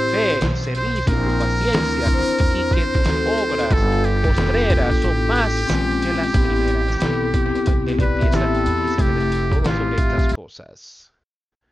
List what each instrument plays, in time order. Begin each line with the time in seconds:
Already playing: upright bass A1, vibraphone C4 E4 G4 C5, muted trumpet C5
0.09 closed hi-hat
0.30 closed hi-hat
0.41 upright bass B1, snare, closed hi-hat
0.63 closed hi-hat
0.75 muted trumpet C5, closed hi-hat
0.96 closed hi-hat
1.05 upright bass A#1, vibraphone C4 D4 E4 A#4, muted trumpet A#4, kick, closed hi-hat
1.29 closed hi-hat
1.41 closed hi-hat
1.62 closed hi-hat
1.71 upright bass D2, vibraphone C4 D4 E4 A#4, snare, closed hi-hat
2.04 vibraphone C4 D4 E4 A#4, kick, closed hi-hat
2.14 vibraphone C5
2.28 muted upright bass stroke, closed hi-hat
2.39 upright bass E2, kick, closed hi-hat
2.71 muted trumpet C5, kick, closed hi-hat
2.93 kick, closed hi-hat
3.03 upright bass D2, vibraphone C4 D#4 F#4 A4, snare, closed hi-hat
3.27 closed hi-hat
3.38 closed hi-hat
3.59 closed hi-hat
3.69 upright bass G1, vibraphone B3 D4 F4 A4, muted trumpet A4, kick, closed hi-hat
3.92 closed hi-hat
4.04 muted trumpet G4, closed hi-hat
4.24 kick, closed hi-hat
4.35 upright bass F1, vibraphone B3 D4 F4 A4, snare, closed hi-hat
4.67 vibraphone B3 D4 F4 A4, kick, closed hi-hat
4.90 muted upright bass stroke, kick, closed hi-hat
5.02 upright bass A1, closed hi-hat
5.36 closed hi-hat
5.57 closed hi-hat
5.67 upright bass A#1, vibraphone G#3 C4 C#4 F4, snare, closed hi-hat
5.91 closed hi-hat
6.02 closed hi-hat
6.23 closed hi-hat
6.33 upright bass A1, vibraphone B3 C4 E4 G4, kick, closed hi-hat
6.56 closed hi-hat
6.68 closed hi-hat
6.88 snare, closed hi-hat
6.99 upright bass B1, vibraphone B3 C4 E4 A4, snare, closed hi-hat
7.32 vibraphone B3 C4 E4 G4, kick, closed hi-hat
7.55 muted upright bass stroke, closed hi-hat
7.66 upright bass C2, kick, closed hi-hat
7.88 closed hi-hat
7.99 muted trumpet B4, vibraphone D5, kick, closed hi-hat
8.20 vibraphone E5, kick, closed hi-hat
8.30 upright bass A1, vibraphone B3 C4 E4 G4 E5, snare, closed hi-hat
8.35 muted trumpet A4
8.54 vibraphone G5, closed hi-hat
8.66 upright bass E2, vibraphone B5, closed hi-hat
8.88 closed hi-hat
8.97 upright bass F1, vibraphone A3 C4 E4 G4, kick, closed hi-hat
9.01 muted trumpet G4
9.20 closed hi-hat
9.32 closed hi-hat
9.52 kick, closed hi-hat
9.61 vibraphone A3 C4, muted trumpet G4, closed hi-hat
9.65 upright bass A1, vibraphone E4 G4, muted trumpet F4, snare
9.96 vibraphone A3 C4 G4 E5, kick, closed hi-hat
10.18 muted upright bass stroke, kick, closed hi-hat
10.29 upright bass G1, closed hi-hat